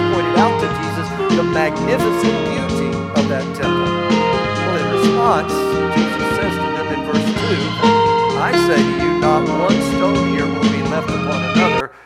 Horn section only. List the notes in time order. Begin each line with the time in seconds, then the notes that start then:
Already playing: D#4 F4 G#4
1.76 G#4 A#4 C#5
3.62 G#3 F4 C5
5.48 D#4 G4 A#4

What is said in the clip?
pointed out to Jesus the magnificent beauty of that temple. Well, in response, Jesus says to them in verse 2, I say to you, not one stone here will be left upon another